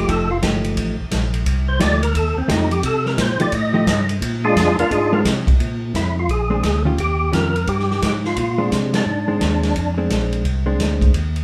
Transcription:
0.07 F1 F3 A3 D#4 G4 A4, kick, ride
0.31 F4
0.42 G1 F3 A3 D#4 G4, kick, snare, hi-hat pedal, ride
0.64 ride
0.77 A1, kick, ride
0.99 A1
1.11 A#1, kick, snare, hi-hat pedal, ride
1.34 ride
1.46 C2, kick, ride
1.68 C5
1.80 D2 F3 A3 D#4 G4 D5, kick, snare, hi-hat pedal, ride
2.03 A#4, ride
2.14 D#2 A4, kick, ride
2.36 D#2 C4
2.48 F2 F3 A3 D#4 G4, kick, snare, hi-hat pedal, ride
2.71 G4, ride
2.83 C3 A4, kick, ride
3.06 A#4, snare
3.17 A#2 C5, kick, snare, hi-hat pedal, ride
3.40 A#2 F3 A3 D#4 G4 D5, ride
3.52 A2 D#5, kick, ride
3.74 F3 A3 D#4 G4
3.86 G2, kick, snare, hi-hat pedal, ride
4.09 ride
4.21 A#2, kick, ride
4.44 G#3 D4 F4 G#4
4.56 F2, kick, snare, hi-hat pedal, ride
4.77 F2 A#3 D4 F4 A#4, ride
4.91 G#2 G#3 D4 F4 G#4, kick, ride
5.13 G#3 A#3 C4 D4 F4 A#4
5.25 C3, kick, snare, hi-hat pedal, ride
5.47 C3, kick, ride
5.60 A#2, kick, ride
5.94 F2 E4, kick, snare, hi-hat pedal, ride
6.19 F4
6.28 A#1 G#4, kick, ride
6.50 G#3 C4 D4
6.63 D2, kick, snare, hi-hat pedal, ride
6.85 D#3 C#4 F4 G4
6.98 D#2 G4, kick, ride
7.32 F2 D#3 C#4 F4 G4 A#4, kick, snare, hi-hat pedal, ride
7.56 ride
7.67 G2 G4, kick, ride
7.79 snare
7.91 snare
8.02 G#2 G4, kick, snare, hi-hat pedal, ride
8.25 F4, snare
8.36 A#2 F4, kick, ride
8.58 G#3 C4 D4
8.72 C3, kick, snare, hi-hat pedal, ride
8.94 D4, snare, ride
9.05 G#2
9.28 G#3 C4 D4
9.41 D#2, kick, snare, hi-hat pedal, ride
9.63 snare, ride
9.75 F2, kick, ride
9.98 G#3 C4 D4
10.10 A#1, kick, snare, hi-hat pedal, ride
10.33 ride
10.45 C2, kick, ride
10.66 G#3 C4 D4
10.79 D2, kick, snare, hi-hat pedal, ride
11.01 kick, ride
11.14 D#2, kick, ride
11.36 ride

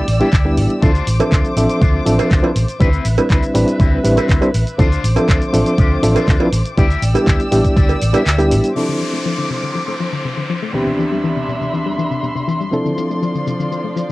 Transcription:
Already playing: D5 G5 E6
0.08 A1, open hi-hat
0.20 G3 B3 D4 E4 G4 D5, muted fingered electric bass stroke, closed hi-hat
0.33 D2, kick, clap, open hi-hat
0.45 G3 B3 D4 E4 G4
0.57 A1, open hi-hat
0.70 closed hi-hat
0.81 D2 F3 C4 D4 E4 F4 A4 C5 D6, kick, closed hi-hat, shaker
0.95 closed hi-hat, shaker
1.07 A1, open hi-hat, shaker
1.19 F3 C4 D4 A4 E5, muted fingered electric bass stroke, closed hi-hat, cowbell, shaker
1.31 D2 D4 F4 C5, kick, clap, closed hi-hat, shaker
1.45 closed hi-hat, shaker
1.56 A1 F3 C4 D4 A4 E5, muted clean electric guitar stroke, open hi-hat, shaker
1.69 closed hi-hat, shaker
1.80 D2 D4 F4 C5, kick, closed hi-hat, shaker
2.06 A1 F3 C4 D4 A4 E5, open hi-hat, shaker
2.18 D4 F4 C5, muted fingered electric bass stroke, closed hi-hat, cowbell, shaker
2.31 D2, kick, clap, open hi-hat, shaker
2.43 F3 C4 D4 E4 B4, cowbell
2.56 A1, open hi-hat, shaker
2.68 closed hi-hat, shaker
2.80 D2 G3 C4 D4 E4 B4 E5, kick, closed hi-hat, shaker
2.93 closed hi-hat, shaker
3.05 A1, open hi-hat, shaker
3.18 G3 C4 D4 E4 B4, muted fingered electric bass stroke, closed hi-hat, cowbell, shaker
3.29 D2 C4 E4 B4, kick, clap, closed hi-hat, shaker
3.43 closed hi-hat, shaker
3.54 A1 G3 C4 D4 E4 B4, muted clean electric guitar stroke, open hi-hat, shaker
3.68 closed hi-hat, shaker
3.79 D2 C4 E4 B4, kick, closed hi-hat, shaker
4.04 A1 G3 C4 D4 E4 B4, open hi-hat, shaker
4.16 C4 E4 B4, muted fingered electric bass stroke, closed hi-hat, cowbell, shaker
4.29 D2, kick, clap, open hi-hat, shaker
4.41 G3 C4 D4 E4 C5, cowbell, shaker
4.54 A1, open hi-hat, shaker
4.67 closed hi-hat, shaker
4.78 D2 F3 C4 D4 E4 F4 A4 C5 D6, kick, closed hi-hat, shaker
4.92 closed hi-hat, shaker
5.04 A1, open hi-hat, shaker
5.16 F3 C4 D4 A4 E5, muted fingered electric bass stroke, closed hi-hat, cowbell, shaker
5.28 D2 D4 F4 C5, kick, clap, closed hi-hat, shaker
5.42 closed hi-hat, shaker
5.53 A1 F3 C4 D4 A4 E5, muted clean electric guitar stroke, open hi-hat, shaker
5.66 closed hi-hat, shaker
5.78 D2 D4 F4 G4, kick, closed hi-hat, shaker
6.02 A1 F3 C4 D4 A4 E5, open hi-hat, shaker
6.15 D4 F4 C5, muted fingered electric bass stroke, closed hi-hat, cowbell, shaker
6.28 D2, kick, clap, open hi-hat, shaker
6.40 F3 C4 D4 E4 B4, cowbell
6.52 A1, open hi-hat, shaker
6.66 closed hi-hat, shaker
6.77 D2 G3 B3 D4 E4 G4 D5 G5 E6, kick, closed hi-hat, shaker
6.91 closed hi-hat, shaker
7.02 A1, open hi-hat, shaker
7.14 G3 B3 D4 E4 G4, muted fingered electric bass stroke, closed hi-hat, cowbell, shaker
7.26 D2 E4 G4 E5, kick, clap, closed hi-hat, shaker
7.40 closed hi-hat, shaker
7.51 A1 G3 B3 D4 E4 G4, muted clean electric guitar stroke, open hi-hat, shaker
7.65 kick, closed hi-hat, shaker
7.76 D2 E4 G4 D5, kick, closed hi-hat, shaker
7.89 closed hi-hat, cowbell, shaker
8.02 A1, open hi-hat, shaker
8.13 G3 B3 D4 E4 G4 E5, muted fingered electric bass stroke, closed hi-hat, cowbell, shaker
8.26 D2, clap, open hi-hat, shaker
8.38 G3 B3 D4 E4 G4, closed hi-hat, cowbell, shaker
8.51 A1, open hi-hat, shaker
8.64 closed hi-hat, shaker
8.75 C3 F3 C4 D4 E4 A4 C5 D6, downlifter, shaker
8.88 D3
9.01 F3, shaker
9.13 A3
9.25 F3
9.38 D3
9.50 C3, shaker
9.63 D3, shaker
9.75 F3, shaker
9.88 A3
10.00 F3, shaker
10.12 D3, shaker
10.25 C3, shaker
10.37 D3
10.50 F3, shaker
10.62 A3, shaker
10.73 D2 B2 E3 B3 C4 D4 G4 E5 B5 C6, shaker
10.87 C3, shaker
10.99 E3, shaker
11.12 G3, shaker
11.24 E3, shaker
11.36 C3, shaker
11.49 B2, shaker
11.61 C3, shaker
11.73 E3, shaker
11.86 G3
11.98 E3, shaker
12.11 C3, shaker
12.23 B2, shaker
12.35 C3, shaker
12.48 E3, shaker
12.61 G3, shaker
12.71 C3 F3 C4 D4 E4 A4 D5, shaker
12.85 D3, shaker
12.98 F3, shaker
13.11 A3, shaker
13.22 F3, shaker
13.35 D3, shaker
13.47 C3, shaker
13.60 D3, shaker
13.72 F3, shaker
13.84 A3
13.96 F3, shaker

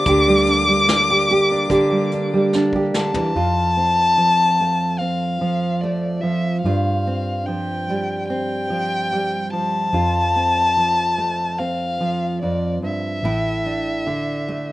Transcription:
Already playing: D4 D5 D6
0.06 D2 D3 G3 G4 A#4, kick, closed hi-hat
0.10 A#3
0.28 G3
0.47 D4, closed hi-hat
0.68 G3
0.88 D4, snare, closed hi-hat
1.10 G4
1.30 G4, closed hi-hat
1.52 D4
1.70 D3 G4, kick, closed hi-hat
1.91 G3
2.11 D4, closed hi-hat
2.34 G3
2.53 D4, snare
2.73 G4, kick
2.94 D3 A5, snare
3.14 E3, floor tom
3.35 F2 F4
3.77 C4
4.18 F3
4.60 A3
4.98 C4 F5
5.41 F3
5.81 A3 D5
6.21 F3 E5
6.62 G2 F4 F5
7.07 C4
7.46 F3 G5
7.90 G3
8.28 C4 G5
8.70 F3
9.13 G3
9.50 F3 A5
9.93 F2 F4
10.36 C4
10.77 F3
11.18 A3
11.58 C4 F5
12.00 F3
12.41 F2 D5
12.82 G2 E5
13.23 A1 A2 E4
13.66 D4
14.07 D3
14.48 A3

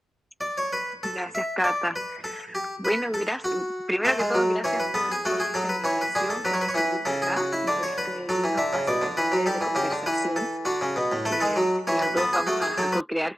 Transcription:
0.41 D5
0.58 C#5
0.73 B4
1.03 A4
1.35 E5
1.64 D5
1.96 B4
2.24 A4
2.55 G4
2.85 B4
3.14 A4
3.44 F#4
4.05 A3 A4
4.19 G#3
4.34 F#3
4.64 E3 C#5
4.80 B4
4.94 B3 A4
5.12 G#4
5.25 A3 F#4
5.40 G#4
5.54 F#3 A4
5.69 B4
5.84 E3 C#5
6.01 B4
6.15 D3 G#4
6.30 A4
6.45 F#3 B4
6.54 C#5
6.61 B4
6.69 C#5
6.75 E3 B4
7.05 C#3 A4
7.22 G#4
7.37 F#4
7.53 E4
7.67 D3 D5
7.83 C#5
7.98 B4
8.29 F#3 A4
8.44 E3
8.58 D3 E5
8.73 C#3
8.88 B2 D5
9.02 D3
9.17 E3 B4
9.32 F#3
9.46 G3 A4
9.61 E3
9.75 C#3 G4
9.92 D3
10.06 E3 B4
10.36 A4
10.65 D3 F#4
10.81 C#3
10.96 B2
11.12 A2
11.25 A3 A4
11.32 B4
11.40 G#3 A4
11.56 F#3
11.87 E3 C#5
12.02 B4
12.17 B3 A4
12.33 G#4
12.47 A3 F#4
12.62 G#4
12.78 F#3 A4
12.92 B4

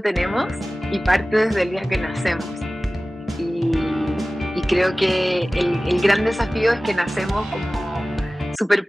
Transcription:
0.15 D3 A3 D4 F4, kick, floor tom
0.50 floor tom
0.61 snare
0.82 D3 A3 D4 F4, floor tom
1.06 kick
1.16 floor tom
1.50 snare, floor tom
1.84 mid tom
1.94 D3 A3 D4 F4, kick, floor tom
2.17 mid tom
2.27 floor tom
2.39 snare
2.61 D3 A3 D4 F4, floor tom
2.84 kick
2.95 floor tom
3.28 snare, floor tom
3.62 mid tom
3.73 D2 D3 A#3 D4 G4, kick, floor tom
4.07 floor tom
4.18 snare
4.40 D3 A#3 D4 G4, floor tom
4.63 D2, kick
4.75 floor tom
5.09 snare, floor tom
5.42 mid tom
5.52 D2 D3 A#3 D4 G4, kick, floor tom
5.74 mid tom
5.85 floor tom
5.97 snare
6.18 D3 A#3 D4 G4, floor tom
6.41 D2, kick
6.52 floor tom
6.84 A5, snare
7.07 D2, snare
7.18 snare
7.29 D2 G5, kick, floor tom, crash
7.52 D3 A3 D4 F4 F5
7.63 floor tom
7.74 D2 A5, kick, snare
7.96 D3 A3 D4 F4 F5, floor tom, mid tom
8.18 D3, kick
8.40 D3 A3 D4 F4, floor tom

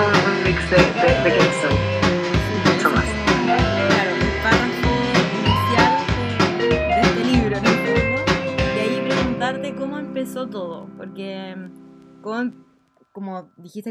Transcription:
Already playing: G1 G3
0.02 ride
0.12 G3 B3 F4, snare, ride
0.34 muted upright bass stroke, ride
0.45 D2 E3, kick, ride
0.66 ride
0.77 D3, kick, snare, ride
0.96 B4 G5, muted upright bass stroke, snare, ride
1.08 C2 C3 G4 E5, kick, ride
1.28 A#4 D5, ride
1.39 E3 G3 C4 E4 C5, snare, ride
1.59 C4 E4, muted upright bass stroke, ride
1.70 G2 E3, kick, ride
1.91 ride
2.02 F3, kick, snare, ride
2.22 muted upright bass stroke, snare, ride
2.34 G1 G3, kick, ride
2.54 ride
2.64 G3 B3 F4, snare, ride
2.84 B3 F4, muted upright bass stroke, ride
2.96 D2 D3, kick, ride
3.16 ride
3.27 G3 B3 F4, kick, snare, ride
3.47 B4 G5, muted upright bass stroke, ride
3.59 G1 G3 G4 E5, kick, ride
3.77 F4 D5, ride
3.90 G3 B3 F4 G4, snare, ride
4.09 B3 F4, muted upright bass stroke, ride
4.20 D2 D3, kick, ride
4.41 ride
4.51 G3 B3 F4, kick, snare, ride
4.71 B3 F4, muted upright bass stroke, ride
4.83 C2 C3, kick, ride
5.03 ride
5.14 E3 G3 C4 E4, snare, ride
5.34 C4 E4, muted upright bass stroke, ride
5.46 G2 E3 C6, kick, ride
5.66 ride
5.77 F3 A5, kick, snare, ride
5.96 G5, muted upright bass stroke, snare, ride
6.08 G1 G3, kick, snare, closed hi-hat
6.29 closed hi-hat
6.39 G3 B3 F4, snare, closed hi-hat
6.58 B3 F4 A#4, muted upright bass stroke, snare, closed hi-hat
6.71 D2 D3 D#5, kick, snare, closed hi-hat
6.89 F5, closed hi-hat
7.01 G3 B3 F4 G5, kick, snare, closed hi-hat
7.21 B3 F4, muted upright bass stroke, snare, closed hi-hat
7.33 C2 C3, kick, closed hi-hat
7.54 closed hi-hat
7.64 E3 G3 C4 E4 C5, snare, closed hi-hat
7.83 C4 E4 A#4, muted upright bass stroke, closed hi-hat
7.95 G1 G2 C5, kick, closed hi-hat
8.16 closed hi-hat
8.26 E3 G3 C4 E4, kick, snare, closed hi-hat
8.47 C4 E4, muted upright bass stroke, closed hi-hat
8.58 C2 C3 E3 G3 C4 C5, kick, crash
8.62 E4
9.10 snare
9.16 snare
9.21 kick

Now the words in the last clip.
un, mix de, de, de quién soy. Súper, eso es como, claro, el párrafo inicial de, este libro en el fondo. Y ahí preguntarte cómo empezó todo, porque mm, como, em, como dijiste